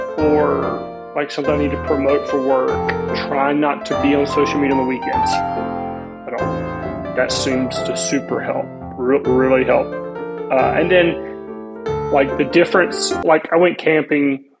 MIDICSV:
0, 0, Header, 1, 2, 480
1, 0, Start_track
1, 0, Key_signature, -1, "major"
1, 0, Tempo, 423131
1, 246, Time_signature, 3, 2, 24, 8
1, 2649, Tempo, 400802
1, 6009, Tempo, 422535
1, 7449, Tempo, 461894
1, 8889, Tempo, 506329
1, 9849, Tempo, 455581
1, 10343, Key_signature, -1, "minor"
1, 11289, Tempo, 431655
1, 12729, Tempo, 414938
1, 14762, End_track
2, 0, Start_track
2, 0, Title_t, "Grand piano"
2, 0, Program_c, 0, 0
2, 0, Note_on_c, 0, 57, 57
2, 0, Note_on_c, 0, 60, 51
2, 0, Note_on_c, 0, 65, 63
2, 95, Note_on_c, 0, 69, 67
2, 197, Note_off_c, 0, 57, 0
2, 201, Note_off_c, 0, 60, 0
2, 205, Note_off_c, 0, 65, 0
2, 205, Note_on_c, 0, 70, 116
2, 226, Note_on_c, 0, 29, 80
2, 230, Note_off_c, 0, 69, 0
2, 231, Note_on_c, 0, 41, 84
2, 441, Control_c, 0, 64, 127
2, 444, Note_on_c, 0, 72, 94
2, 465, Note_off_c, 0, 70, 0
2, 574, Note_on_c, 0, 76, 69
2, 588, Note_off_c, 0, 72, 0
2, 708, Note_on_c, 0, 74, 98
2, 711, Note_off_c, 0, 29, 0
2, 713, Note_off_c, 0, 41, 0
2, 718, Note_off_c, 0, 76, 0
2, 731, Note_on_c, 0, 58, 59
2, 736, Note_on_c, 0, 65, 61
2, 749, Control_c, 0, 64, 0
2, 1431, Note_off_c, 0, 74, 0
2, 1626, Note_off_c, 0, 58, 0
2, 1629, Note_off_c, 0, 65, 0
2, 1636, Note_on_c, 0, 72, 114
2, 1665, Note_on_c, 0, 28, 72
2, 1668, Note_on_c, 0, 40, 82
2, 1882, Control_c, 0, 64, 127
2, 2125, Note_on_c, 0, 76, 110
2, 2141, Note_off_c, 0, 28, 0
2, 2141, Note_off_c, 0, 72, 0
2, 2142, Note_off_c, 0, 40, 0
2, 2152, Note_on_c, 0, 58, 57
2, 2155, Note_on_c, 0, 67, 65
2, 2158, Note_on_c, 0, 60, 53
2, 2175, Control_c, 0, 64, 0
2, 2369, Note_on_c, 0, 74, 113
2, 2392, Note_off_c, 0, 76, 0
2, 2593, Note_on_c, 0, 72, 114
2, 2628, Note_off_c, 0, 74, 0
2, 2843, Note_on_c, 0, 70, 99
2, 2856, Note_off_c, 0, 72, 0
2, 2937, Note_off_c, 0, 67, 0
2, 2955, Note_on_c, 0, 67, 74
2, 2978, Note_off_c, 0, 70, 0
2, 3058, Note_off_c, 0, 58, 0
2, 3061, Note_off_c, 0, 60, 0
2, 3063, Note_on_c, 0, 69, 122
2, 3088, Note_off_c, 0, 67, 0
2, 3088, Note_on_c, 0, 41, 93
2, 3089, Note_on_c, 0, 29, 74
2, 3293, Note_on_c, 0, 70, 97
2, 3316, Note_off_c, 0, 69, 0
2, 3333, Control_c, 0, 64, 127
2, 3545, Note_on_c, 0, 72, 99
2, 3566, Note_off_c, 0, 41, 0
2, 3567, Note_off_c, 0, 29, 0
2, 3568, Note_off_c, 0, 70, 0
2, 3572, Note_on_c, 0, 57, 66
2, 3578, Note_on_c, 0, 60, 59
2, 3586, Note_on_c, 0, 65, 67
2, 3605, Control_c, 0, 64, 0
2, 4416, Note_on_c, 0, 76, 85
2, 4438, Note_off_c, 0, 72, 0
2, 4515, Note_off_c, 0, 57, 0
2, 4517, Note_off_c, 0, 60, 0
2, 4522, Note_off_c, 0, 65, 0
2, 4538, Note_on_c, 0, 74, 127
2, 4550, Note_off_c, 0, 76, 0
2, 4562, Note_on_c, 0, 41, 100
2, 4566, Note_on_c, 0, 29, 90
2, 4645, Note_on_c, 0, 76, 97
2, 4666, Note_off_c, 0, 74, 0
2, 4790, Control_c, 0, 64, 127
2, 5003, Note_on_c, 0, 84, 107
2, 5018, Note_off_c, 0, 41, 0
2, 5018, Note_off_c, 0, 76, 0
2, 5020, Note_off_c, 0, 29, 0
2, 5027, Note_on_c, 0, 58, 70
2, 5033, Note_on_c, 0, 60, 68
2, 5042, Note_on_c, 0, 64, 73
2, 5495, Note_on_c, 0, 82, 112
2, 5517, Note_off_c, 0, 84, 0
2, 5551, Control_c, 0, 64, 0
2, 5867, Note_on_c, 0, 79, 92
2, 5869, Note_off_c, 0, 82, 0
2, 5956, Note_off_c, 0, 58, 0
2, 5959, Note_off_c, 0, 60, 0
2, 5963, Note_off_c, 0, 64, 0
2, 5995, Note_on_c, 0, 81, 127
2, 5998, Note_off_c, 0, 79, 0
2, 6015, Note_on_c, 0, 29, 83
2, 6023, Note_on_c, 0, 41, 89
2, 6109, Note_on_c, 0, 79, 96
2, 6119, Note_off_c, 0, 81, 0
2, 6219, Note_on_c, 0, 77, 117
2, 6239, Note_off_c, 0, 79, 0
2, 6245, Control_c, 0, 64, 127
2, 6481, Note_on_c, 0, 57, 63
2, 6486, Note_off_c, 0, 29, 0
2, 6486, Note_on_c, 0, 60, 68
2, 6490, Note_off_c, 0, 41, 0
2, 6496, Note_on_c, 0, 65, 69
2, 6992, Control_c, 0, 64, 0
2, 7396, Note_off_c, 0, 57, 0
2, 7399, Note_off_c, 0, 60, 0
2, 7404, Note_off_c, 0, 65, 0
2, 7419, Note_on_c, 0, 72, 121
2, 7436, Note_off_c, 0, 77, 0
2, 7441, Note_on_c, 0, 33, 88
2, 7441, Note_on_c, 0, 57, 62
2, 7442, Note_on_c, 0, 21, 72
2, 7452, Note_on_c, 0, 60, 63
2, 7456, Note_on_c, 0, 65, 61
2, 7662, Control_c, 0, 64, 127
2, 7859, Note_off_c, 0, 57, 0
2, 7864, Note_off_c, 0, 60, 0
2, 7867, Note_off_c, 0, 65, 0
2, 7882, Note_on_c, 0, 76, 86
2, 7887, Note_off_c, 0, 33, 0
2, 7888, Note_off_c, 0, 21, 0
2, 7891, Note_off_c, 0, 72, 0
2, 7901, Note_on_c, 0, 55, 45
2, 7902, Note_on_c, 0, 22, 60
2, 7904, Note_on_c, 0, 34, 68
2, 7906, Note_on_c, 0, 61, 44
2, 7909, Note_on_c, 0, 65, 43
2, 7917, Control_c, 0, 64, 0
2, 8115, Note_on_c, 0, 74, 87
2, 8132, Control_c, 0, 64, 127
2, 8139, Note_off_c, 0, 76, 0
2, 8349, Note_off_c, 0, 55, 0
2, 8352, Note_off_c, 0, 61, 0
2, 8354, Note_off_c, 0, 65, 0
2, 8357, Note_on_c, 0, 72, 104
2, 8373, Note_on_c, 0, 55, 49
2, 8375, Note_off_c, 0, 74, 0
2, 8377, Note_off_c, 0, 22, 0
2, 8378, Note_off_c, 0, 34, 0
2, 8378, Note_on_c, 0, 24, 64
2, 8380, Note_on_c, 0, 36, 69
2, 8381, Note_on_c, 0, 60, 53
2, 8391, Note_on_c, 0, 70, 48
2, 8408, Control_c, 0, 64, 0
2, 8469, Note_on_c, 0, 74, 74
2, 8496, Note_off_c, 0, 72, 0
2, 8596, Note_on_c, 0, 76, 95
2, 8598, Control_c, 0, 64, 127
2, 8615, Note_off_c, 0, 74, 0
2, 8834, Note_off_c, 0, 76, 0
2, 8838, Note_off_c, 0, 55, 0
2, 8842, Note_off_c, 0, 60, 0
2, 8847, Note_off_c, 0, 70, 0
2, 8850, Note_on_c, 0, 76, 115
2, 8865, Note_on_c, 0, 69, 60
2, 8867, Note_off_c, 0, 24, 0
2, 8868, Note_off_c, 0, 36, 0
2, 8870, Note_on_c, 0, 60, 57
2, 8871, Note_on_c, 0, 53, 66
2, 8902, Control_c, 0, 64, 0
2, 9080, Control_c, 0, 64, 127
2, 9217, Note_off_c, 0, 53, 0
2, 9263, Note_off_c, 0, 69, 0
2, 9266, Note_off_c, 0, 60, 0
2, 9353, Note_on_c, 0, 77, 64
2, 9355, Note_off_c, 0, 76, 0
2, 9373, Note_on_c, 0, 48, 53
2, 9707, Note_off_c, 0, 48, 0
2, 9840, Note_off_c, 0, 77, 0
2, 9852, Note_on_c, 0, 41, 58
2, 9861, Control_c, 0, 64, 0
2, 10197, Note_off_c, 0, 41, 0
2, 10313, Note_on_c, 0, 69, 102
2, 10333, Note_on_c, 0, 38, 75
2, 10559, Control_c, 0, 64, 127
2, 10795, Note_on_c, 0, 74, 88
2, 10799, Note_off_c, 0, 38, 0
2, 10803, Note_off_c, 0, 69, 0
2, 10814, Note_on_c, 0, 53, 51
2, 10819, Note_on_c, 0, 62, 53
2, 10824, Note_on_c, 0, 69, 59
2, 10833, Control_c, 0, 64, 0
2, 11022, Note_on_c, 0, 72, 86
2, 11048, Note_off_c, 0, 74, 0
2, 11134, Note_off_c, 0, 69, 0
2, 11150, Note_on_c, 0, 69, 66
2, 11158, Note_off_c, 0, 72, 0
2, 11246, Note_off_c, 0, 53, 0
2, 11249, Note_off_c, 0, 62, 0
2, 11266, Note_on_c, 0, 70, 91
2, 11278, Note_off_c, 0, 69, 0
2, 11297, Note_on_c, 0, 53, 46
2, 11302, Note_on_c, 0, 62, 44
2, 11306, Note_on_c, 0, 69, 55
2, 11498, Note_off_c, 0, 69, 0
2, 11515, Note_on_c, 0, 69, 89
2, 11517, Note_off_c, 0, 70, 0
2, 11725, Note_off_c, 0, 53, 0
2, 11727, Note_off_c, 0, 62, 0
2, 11746, Note_on_c, 0, 67, 111
2, 11759, Note_off_c, 0, 69, 0
2, 11779, Note_on_c, 0, 38, 70
2, 11962, Control_c, 0, 64, 127
2, 11989, Note_on_c, 0, 69, 87
2, 11996, Note_off_c, 0, 67, 0
2, 12104, Note_on_c, 0, 70, 61
2, 12120, Note_off_c, 0, 69, 0
2, 12224, Note_on_c, 0, 73, 83
2, 12239, Note_on_c, 0, 57, 49
2, 12241, Note_off_c, 0, 70, 0
2, 12245, Note_off_c, 0, 38, 0
2, 12249, Note_on_c, 0, 64, 51
2, 12251, Note_on_c, 0, 67, 61
2, 12264, Control_c, 0, 64, 0
2, 12679, Note_off_c, 0, 57, 0
2, 12684, Note_off_c, 0, 64, 0
2, 12685, Note_off_c, 0, 67, 0
2, 12732, Note_on_c, 0, 57, 46
2, 12740, Note_on_c, 0, 67, 54
2, 12743, Note_on_c, 0, 64, 45
2, 13062, Note_on_c, 0, 70, 61
2, 13069, Note_off_c, 0, 73, 0
2, 13155, Note_off_c, 0, 57, 0
2, 13160, Note_off_c, 0, 67, 0
2, 13161, Note_off_c, 0, 64, 0
2, 13182, Note_on_c, 0, 69, 119
2, 13190, Note_off_c, 0, 70, 0
2, 13209, Note_on_c, 0, 38, 73
2, 13387, Control_c, 0, 64, 127
2, 13675, Note_on_c, 0, 72, 94
2, 13682, Note_off_c, 0, 38, 0
2, 13683, Note_off_c, 0, 69, 0
2, 13697, Note_on_c, 0, 57, 51
2, 13704, Note_on_c, 0, 62, 52
2, 13707, Control_c, 0, 64, 0
2, 13707, Note_on_c, 0, 65, 58
2, 13927, Note_on_c, 0, 70, 80
2, 13934, Note_off_c, 0, 72, 0
2, 14143, Note_off_c, 0, 57, 0
2, 14146, Note_off_c, 0, 62, 0
2, 14148, Note_off_c, 0, 65, 0
2, 14175, Note_on_c, 0, 69, 90
2, 14179, Note_off_c, 0, 70, 0
2, 14201, Note_on_c, 0, 57, 50
2, 14204, Note_on_c, 0, 62, 50
2, 14204, Note_on_c, 0, 65, 55
2, 14408, Note_on_c, 0, 67, 96
2, 14419, Note_off_c, 0, 69, 0
2, 14609, Note_off_c, 0, 65, 0
2, 14616, Note_off_c, 0, 57, 0
2, 14618, Note_off_c, 0, 62, 0
2, 14626, Note_on_c, 0, 65, 103
2, 14647, Note_off_c, 0, 67, 0
2, 14647, Note_on_c, 0, 41, 80
2, 14762, Note_off_c, 0, 41, 0
2, 14762, Note_off_c, 0, 65, 0
2, 14762, End_track
0, 0, End_of_file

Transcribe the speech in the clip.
or like something I need to promote for work, try not to be on social media on the weekends at all. That seems to super help, re- really help. Uh, and then, like the difference, like I went camping